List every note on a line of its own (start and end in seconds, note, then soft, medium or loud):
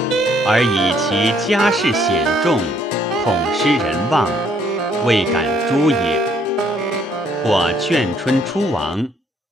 0.00 0.12 F2 medium
0.00 0.12 C3 medium
0.00 0.12 D#3 medium
0.00 0.12 A3 loud
0.00 0.11 D#4 loud
0.00 0.10 F4 loud
0.11 0.25 D#3 soft
0.11 0.25 A3 soft
0.11 0.26 D#4 medium
0.11 0.26 F4 medium
0.11 0.60 C5 loud
0.25 0.45 F2 medium
0.25 0.46 C3 medium
0.25 0.46 D#3 medium
0.25 0.45 A3 medium
0.25 0.45 D#4 medium
0.25 0.43 F4 medium
0.44 0.57 D#3 soft
0.44 0.58 A3 soft
0.44 0.59 D#4 medium
0.44 0.59 F4 medium
0.58 0.78 D#3 medium
0.58 0.79 A3 medium
0.58 0.78 D#4 medium
0.58 0.77 F4 medium
0.58 0.79 G4 loud
0.77 0.91 D#3 soft
0.77 0.92 A3 soft
0.77 0.92 D#4 medium
0.77 0.92 F4 loud
0.77 0.92 F4 medium
0.90 1.12 F2 medium
0.90 1.12 C3 medium
0.90 1.12 D#3 medium
0.90 1.12 A3 medium
0.90 1.12 D4 loud
0.90 1.11 D#4 medium
0.90 1.10 F4 medium
1.11 1.25 D#3 soft
1.11 1.26 A3 medium
1.11 1.44 A#3 loud
1.11 1.26 D#4 medium
1.11 1.25 F4 soft
1.24 1.45 A#2 medium
1.24 1.45 F3 medium
1.24 1.46 G#3 medium
1.24 1.45 D4 medium
1.24 1.43 F4 loud
1.44 1.59 G#3 soft
1.44 1.59 D4 soft
1.44 1.59 F4 medium
1.58 1.79 A#2 medium
1.58 1.79 F3 medium
1.58 1.79 G#3 medium
1.58 1.77 D4 medium
1.58 1.76 F4 medium
1.58 1.77 A#4 loud
1.77 1.92 G#3 soft
1.77 1.92 D4 soft
1.77 1.92 F4 medium
1.77 1.92 G4 loud
1.92 2.12 D#3 medium
1.92 2.12 A#3 medium
1.92 2.11 C#4 medium
1.92 2.25 F4 loud
1.92 2.09 G4 medium
2.10 2.23 A#3 soft
2.10 2.24 C#4 medium
2.10 2.25 G4 medium
2.24 2.45 D#3 medium
2.24 2.45 A#3 medium
2.24 2.44 C#4 medium
2.24 2.58 D#4 loud
2.24 2.43 G4 medium
2.44 2.58 A#3 medium
2.44 2.58 C#4 medium
2.44 2.58 G4 medium
2.57 2.78 A#2 medium
2.57 2.78 F3 medium
2.57 2.79 G#3 medium
2.57 2.78 D4 medium
2.57 2.77 F4 loud
2.78 2.91 G#3 medium
2.78 2.91 D4 medium
2.78 2.92 F4 medium
2.91 3.12 A#2 medium
2.91 3.12 F3 loud
2.91 3.12 G#3 loud
2.91 3.12 D4 loud
2.91 3.11 F4 loud
3.11 3.27 D4 medium
3.11 3.26 F4 medium
3.11 3.26 G#4 loud
3.15 3.26 G#3 soft
3.24 3.45 D#3 medium
3.24 3.46 A3 medium
3.24 3.45 D#4 medium
3.24 3.46 F4 loud
3.24 3.44 F4 medium
3.45 3.58 D#3 soft
3.45 3.59 A3 soft
3.45 3.59 D#4 medium
3.45 3.59 F4 medium
3.45 3.58 G#4 loud
3.58 3.79 F2 medium
3.58 3.79 C3 medium
3.58 3.79 D#3 medium
3.58 3.79 A3 medium
3.58 3.78 D#4 loud
3.58 3.77 F4 medium
3.58 3.78 G#4 loud
3.78 3.92 D#3 soft
3.78 4.13 F3 medium
3.78 3.93 A3 soft
3.78 3.93 D#4 medium
3.78 3.92 F4 medium
3.92 4.12 A#2 medium
3.92 4.12 F3 medium
3.92 4.13 G#3 medium
3.92 4.12 D4 medium
3.92 4.11 F4 medium
4.12 4.26 G3 medium
4.12 4.26 G#3 soft
4.12 4.26 D4 soft
4.12 4.26 F4 medium
4.25 4.45 A#2 medium
4.25 4.47 F3 medium
4.25 4.46 F3 medium
4.25 4.46 G#3 medium
4.25 4.46 D4 medium
4.25 4.44 F4 medium
4.46 4.61 G#3 medium
4.46 4.59 G#3 soft
4.46 4.59 D4 soft
4.46 4.59 F4 soft
4.59 4.79 F3 medium
4.59 4.80 G3 loud
4.59 4.79 G#3 medium
4.59 4.79 D4 medium
4.59 4.78 F4 medium
4.78 4.92 F3 medium
4.78 4.92 G#3 soft
4.78 4.93 D4 soft
4.78 4.93 F4 medium
4.91 5.12 A#2 medium
4.91 5.13 F3 medium
4.91 5.09 G#3 loud
4.91 5.13 G#3 medium
4.91 5.13 D4 medium
4.91 5.11 F4 medium
5.09 5.24 G#3 medium
5.09 5.26 F4 soft
5.14 5.26 G#3 soft
5.14 5.27 D4 soft
5.23 5.46 D#3 medium
5.23 5.44 G3 loud
5.23 5.46 A#3 medium
5.27 5.46 C#4 medium
5.27 5.44 G4 medium
5.43 5.78 A#3 loud
5.43 5.59 G4 medium
5.47 5.59 A#3 soft
5.47 5.59 C#4 medium
5.59 5.79 D#3 medium
5.59 5.79 A#3 medium
5.59 5.80 C#4 medium
5.59 5.78 G4 medium
5.76 5.89 G3 loud
5.76 5.93 G4 soft
5.81 5.92 A#3 soft
5.81 5.93 C#4 soft
5.90 6.12 D#3 medium
5.90 6.41 A#3 loud
5.90 6.13 A#3 medium
5.94 6.12 C#4 medium
5.94 6.11 G4 medium
6.12 6.25 A#3 soft
6.12 6.26 C#4 medium
6.12 6.26 G4 medium
6.26 6.46 D#3 medium
6.26 6.46 A#3 medium
6.26 6.46 C#4 medium
6.26 6.44 G4 medium
6.45 6.59 A#3 medium
6.45 6.60 C#4 medium
6.45 6.59 G4 medium
6.58 6.79 A#2 medium
6.58 6.79 F3 medium
6.58 6.78 G#3 loud
6.58 6.79 G#3 medium
6.58 6.79 D4 medium
6.58 6.77 F4 medium
6.77 6.90 G3 loud
6.77 6.93 D4 soft
6.77 6.93 F4 medium
6.81 6.92 G#3 soft
6.91 7.12 A#2 medium
6.91 7.12 F3 medium
6.91 7.00 G3 medium
6.91 7.13 G#3 medium
6.91 7.12 D4 medium
6.91 7.10 F4 loud
7.10 7.27 F3 medium
7.10 7.26 D4 soft
7.10 7.26 F4 soft
7.14 7.25 G#3 soft
7.25 8.26 D3 loud
7.25 7.46 F3 medium
7.25 7.46 G#3 medium
7.25 7.46 D4 medium
7.25 7.44 F4 medium
7.45 7.59 G#3 soft
7.45 7.59 D4 soft
7.45 7.59 F4 medium
7.59 7.79 A#2 medium
7.59 7.79 F3 medium
7.59 7.80 G#3 medium
7.59 7.79 D4 medium
7.59 7.78 F4 loud
7.79 7.92 G#3 medium
7.79 7.92 D4 medium
7.79 7.93 F4 medium
7.92 8.12 A#2 medium
7.92 8.12 F3 medium
7.92 8.13 G#3 medium
7.92 8.13 D4 medium
7.92 8.11 F4 medium
8.13 8.27 G#3 medium
8.13 8.27 D4 medium
8.13 8.26 F4 medium
8.27 8.46 A#2 medium
8.27 8.47 F3 medium
8.27 8.47 G#3 medium
8.27 8.47 D4 loud
8.27 8.46 F4 loud
8.47 8.60 G#3 soft
8.47 8.60 D4 soft
8.47 8.60 F4 medium
8.60 8.79 F3 medium
8.60 8.80 G#3 medium
8.60 8.80 D4 medium
8.60 8.78 F4 medium
8.79 8.93 G#3 soft
8.79 8.94 D4 medium
8.79 8.93 F4 medium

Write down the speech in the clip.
而以其家世显重，恐失人望，未敢诛也。或劝春出王，